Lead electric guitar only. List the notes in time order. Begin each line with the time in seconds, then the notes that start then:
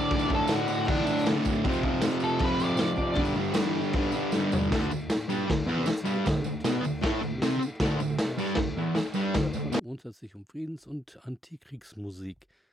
Already playing: D5
0.35 A4
0.52 F#4
0.69 F#4
0.87 D4
2.24 A4
2.44 B4
2.64 D5